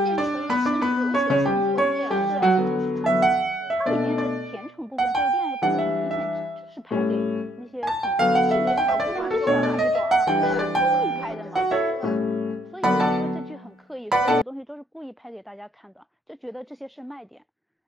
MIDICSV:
0, 0, Header, 1, 2, 480
1, 0, Start_track
1, 0, Key_signature, 2, "major"
1, 0, Tempo, 320513
1, 22, Time_signature, 4, 2, 24, 8
1, 21591, End_track
2, 0, Start_track
2, 0, Title_t, "Grand piano"
2, 0, Program_c, 0, 0
2, 0, Note_on_c, 0, 55, 85
2, 0, Note_on_c, 0, 67, 86
2, 0, Note_on_c, 0, 79, 93
2, 173, Note_off_c, 0, 55, 0
2, 176, Note_off_c, 0, 67, 0
2, 180, Note_off_c, 0, 79, 0
2, 265, Note_on_c, 0, 62, 80
2, 269, Note_on_c, 0, 74, 86
2, 271, Note_on_c, 0, 86, 82
2, 657, Note_off_c, 0, 62, 0
2, 659, Note_off_c, 0, 74, 0
2, 660, Note_off_c, 0, 86, 0
2, 742, Note_on_c, 0, 59, 87
2, 743, Note_on_c, 0, 71, 92
2, 749, Note_on_c, 0, 83, 89
2, 938, Note_off_c, 0, 59, 0
2, 939, Note_off_c, 0, 71, 0
2, 942, Note_off_c, 0, 83, 0
2, 979, Note_on_c, 0, 62, 77
2, 985, Note_on_c, 0, 74, 77
2, 989, Note_on_c, 0, 86, 77
2, 1177, Note_off_c, 0, 62, 0
2, 1180, Note_off_c, 0, 74, 0
2, 1182, Note_off_c, 0, 86, 0
2, 1219, Note_on_c, 0, 59, 84
2, 1223, Note_on_c, 0, 71, 85
2, 1233, Note_on_c, 0, 83, 79
2, 1613, Note_off_c, 0, 59, 0
2, 1615, Note_off_c, 0, 71, 0
2, 1621, Note_off_c, 0, 83, 0
2, 1705, Note_on_c, 0, 61, 82
2, 1714, Note_on_c, 0, 73, 88
2, 1717, Note_on_c, 0, 85, 83
2, 1900, Note_off_c, 0, 61, 0
2, 1905, Note_off_c, 0, 73, 0
2, 1907, Note_off_c, 0, 85, 0
2, 1944, Note_on_c, 0, 49, 95
2, 1948, Note_on_c, 0, 61, 89
2, 1953, Note_on_c, 0, 73, 91
2, 2139, Note_off_c, 0, 49, 0
2, 2141, Note_off_c, 0, 61, 0
2, 2145, Note_off_c, 0, 73, 0
2, 2176, Note_on_c, 0, 55, 82
2, 2180, Note_on_c, 0, 79, 75
2, 2181, Note_on_c, 0, 67, 76
2, 2571, Note_off_c, 0, 55, 0
2, 2573, Note_off_c, 0, 79, 0
2, 2574, Note_off_c, 0, 67, 0
2, 2658, Note_on_c, 0, 61, 80
2, 2667, Note_on_c, 0, 73, 82
2, 2669, Note_on_c, 0, 85, 88
2, 3052, Note_off_c, 0, 61, 0
2, 3057, Note_off_c, 0, 73, 0
2, 3059, Note_off_c, 0, 85, 0
2, 3150, Note_on_c, 0, 55, 80
2, 3155, Note_on_c, 0, 67, 82
2, 3159, Note_on_c, 0, 79, 83
2, 3539, Note_off_c, 0, 55, 0
2, 3542, Note_off_c, 0, 67, 0
2, 3545, Note_off_c, 0, 79, 0
2, 3625, Note_on_c, 0, 54, 85
2, 3632, Note_on_c, 0, 66, 88
2, 3637, Note_on_c, 0, 78, 87
2, 3820, Note_off_c, 0, 54, 0
2, 3823, Note_off_c, 0, 66, 0
2, 3826, Note_off_c, 0, 78, 0
2, 3854, Note_on_c, 0, 50, 57
2, 3864, Note_on_c, 0, 54, 56
2, 3870, Note_on_c, 0, 59, 65
2, 4540, Note_off_c, 0, 50, 0
2, 4545, Note_off_c, 0, 54, 0
2, 4549, Note_off_c, 0, 59, 0
2, 4577, Note_on_c, 0, 50, 49
2, 4582, Note_on_c, 0, 54, 46
2, 4584, Note_on_c, 0, 76, 102
2, 4589, Note_on_c, 0, 59, 57
2, 4794, Note_off_c, 0, 50, 0
2, 4797, Note_off_c, 0, 54, 0
2, 4801, Note_off_c, 0, 59, 0
2, 4814, Note_off_c, 0, 76, 0
2, 4828, Note_on_c, 0, 78, 101
2, 5493, Note_off_c, 0, 78, 0
2, 5542, Note_on_c, 0, 76, 87
2, 5774, Note_off_c, 0, 76, 0
2, 5774, Note_on_c, 0, 47, 56
2, 5785, Note_on_c, 0, 74, 80
2, 5787, Note_on_c, 0, 57, 52
2, 5793, Note_on_c, 0, 62, 64
2, 6229, Note_off_c, 0, 74, 0
2, 6263, Note_on_c, 0, 74, 77
2, 6461, Note_off_c, 0, 47, 0
2, 6468, Note_off_c, 0, 57, 0
2, 6471, Note_off_c, 0, 62, 0
2, 6931, Note_off_c, 0, 74, 0
2, 7464, Note_on_c, 0, 78, 91
2, 7695, Note_off_c, 0, 78, 0
2, 7708, Note_on_c, 0, 79, 99
2, 8374, Note_off_c, 0, 79, 0
2, 8415, Note_on_c, 0, 52, 59
2, 8426, Note_on_c, 0, 55, 55
2, 8426, Note_on_c, 0, 78, 92
2, 8435, Note_on_c, 0, 62, 66
2, 8656, Note_off_c, 0, 78, 0
2, 8663, Note_on_c, 0, 76, 74
2, 9108, Note_off_c, 0, 76, 0
2, 9147, Note_on_c, 0, 76, 82
2, 9558, Note_off_c, 0, 52, 0
2, 9563, Note_off_c, 0, 55, 0
2, 9568, Note_off_c, 0, 62, 0
2, 9813, Note_off_c, 0, 76, 0
2, 10343, Note_on_c, 0, 45, 61
2, 10353, Note_on_c, 0, 55, 57
2, 10361, Note_on_c, 0, 61, 69
2, 11026, Note_off_c, 0, 45, 0
2, 11031, Note_off_c, 0, 55, 0
2, 11036, Note_off_c, 0, 61, 0
2, 11723, Note_on_c, 0, 80, 64
2, 11758, Note_off_c, 0, 80, 0
2, 11790, Note_on_c, 0, 81, 92
2, 12018, Note_off_c, 0, 81, 0
2, 12029, Note_on_c, 0, 79, 89
2, 12258, Note_off_c, 0, 79, 0
2, 12262, Note_on_c, 0, 50, 62
2, 12266, Note_on_c, 0, 54, 52
2, 12269, Note_on_c, 0, 77, 105
2, 12281, Note_on_c, 0, 59, 64
2, 12498, Note_off_c, 0, 77, 0
2, 12508, Note_on_c, 0, 78, 93
2, 12737, Note_off_c, 0, 78, 0
2, 12745, Note_on_c, 0, 76, 88
2, 12946, Note_off_c, 0, 50, 0
2, 12948, Note_off_c, 0, 54, 0
2, 12956, Note_off_c, 0, 59, 0
2, 12976, Note_off_c, 0, 76, 0
2, 12988, Note_on_c, 0, 78, 78
2, 13140, Note_off_c, 0, 78, 0
2, 13141, Note_on_c, 0, 79, 97
2, 13297, Note_off_c, 0, 79, 0
2, 13304, Note_on_c, 0, 76, 84
2, 13458, Note_off_c, 0, 76, 0
2, 13474, Note_on_c, 0, 74, 88
2, 13701, Note_off_c, 0, 74, 0
2, 13709, Note_on_c, 0, 66, 63
2, 13937, Note_on_c, 0, 69, 84
2, 13938, Note_off_c, 0, 66, 0
2, 14172, Note_off_c, 0, 69, 0
2, 14175, Note_on_c, 0, 47, 59
2, 14181, Note_on_c, 0, 73, 99
2, 14183, Note_on_c, 0, 57, 57
2, 14189, Note_on_c, 0, 62, 71
2, 14414, Note_off_c, 0, 73, 0
2, 14423, Note_on_c, 0, 74, 84
2, 14497, Note_off_c, 0, 47, 0
2, 14501, Note_off_c, 0, 57, 0
2, 14505, Note_off_c, 0, 62, 0
2, 14655, Note_off_c, 0, 74, 0
2, 14656, Note_on_c, 0, 75, 96
2, 14891, Note_off_c, 0, 75, 0
2, 14899, Note_on_c, 0, 76, 82
2, 15133, Note_off_c, 0, 76, 0
2, 15144, Note_on_c, 0, 78, 109
2, 15376, Note_off_c, 0, 78, 0
2, 15377, Note_on_c, 0, 52, 60
2, 15384, Note_on_c, 0, 55, 57
2, 15388, Note_on_c, 0, 79, 98
2, 15395, Note_on_c, 0, 62, 66
2, 15618, Note_off_c, 0, 79, 0
2, 15621, Note_on_c, 0, 71, 71
2, 15854, Note_off_c, 0, 71, 0
2, 15860, Note_on_c, 0, 74, 88
2, 16094, Note_off_c, 0, 74, 0
2, 16099, Note_on_c, 0, 79, 112
2, 16770, Note_off_c, 0, 79, 0
2, 17240, Note_off_c, 0, 52, 0
2, 17243, Note_off_c, 0, 55, 0
2, 17249, Note_off_c, 0, 62, 0
2, 17304, Note_on_c, 0, 78, 86
2, 17313, Note_on_c, 0, 66, 69
2, 17536, Note_off_c, 0, 78, 0
2, 17539, Note_on_c, 0, 76, 88
2, 17540, Note_off_c, 0, 66, 0
2, 17544, Note_on_c, 0, 69, 68
2, 17545, Note_on_c, 0, 64, 67
2, 17549, Note_on_c, 0, 73, 71
2, 17773, Note_off_c, 0, 76, 0
2, 17776, Note_off_c, 0, 64, 0
2, 17776, Note_off_c, 0, 69, 0
2, 17778, Note_off_c, 0, 73, 0
2, 18014, Note_on_c, 0, 45, 57
2, 18022, Note_on_c, 0, 55, 53
2, 18031, Note_on_c, 0, 61, 67
2, 18702, Note_off_c, 0, 45, 0
2, 18706, Note_off_c, 0, 55, 0
2, 18711, Note_off_c, 0, 61, 0
2, 19211, Note_on_c, 0, 50, 59
2, 19222, Note_on_c, 0, 54, 56
2, 19223, Note_on_c, 0, 83, 100
2, 19227, Note_on_c, 0, 59, 66
2, 19228, Note_on_c, 0, 71, 81
2, 19228, Note_on_c, 0, 78, 87
2, 19229, Note_on_c, 0, 74, 80
2, 19452, Note_off_c, 0, 74, 0
2, 19455, Note_off_c, 0, 83, 0
2, 19456, Note_off_c, 0, 78, 0
2, 19458, Note_off_c, 0, 71, 0
2, 19466, Note_on_c, 0, 81, 85
2, 19474, Note_on_c, 0, 69, 77
2, 19475, Note_on_c, 0, 74, 75
2, 19478, Note_on_c, 0, 78, 69
2, 19697, Note_off_c, 0, 81, 0
2, 19701, Note_off_c, 0, 69, 0
2, 19701, Note_off_c, 0, 74, 0
2, 19703, Note_off_c, 0, 78, 0
2, 19900, Note_off_c, 0, 50, 0
2, 19906, Note_off_c, 0, 54, 0
2, 19908, Note_off_c, 0, 59, 0
2, 21140, Note_on_c, 0, 83, 108
2, 21147, Note_on_c, 0, 74, 86
2, 21148, Note_on_c, 0, 71, 80
2, 21149, Note_on_c, 0, 78, 83
2, 21363, Note_off_c, 0, 78, 0
2, 21367, Note_off_c, 0, 74, 0
2, 21373, Note_off_c, 0, 83, 0
2, 21373, Note_on_c, 0, 47, 55
2, 21377, Note_off_c, 0, 71, 0
2, 21380, Note_on_c, 0, 57, 54
2, 21382, Note_on_c, 0, 81, 101
2, 21385, Note_on_c, 0, 69, 86
2, 21385, Note_on_c, 0, 78, 87
2, 21389, Note_on_c, 0, 74, 78
2, 21390, Note_on_c, 0, 62, 59
2, 21526, Note_off_c, 0, 81, 0
2, 21528, Note_off_c, 0, 69, 0
2, 21528, Note_off_c, 0, 78, 0
2, 21531, Note_off_c, 0, 74, 0
2, 21591, Note_off_c, 0, 47, 0
2, 21591, Note_off_c, 0, 57, 0
2, 21591, Note_off_c, 0, 62, 0
2, 21591, End_track
0, 0, End_of_file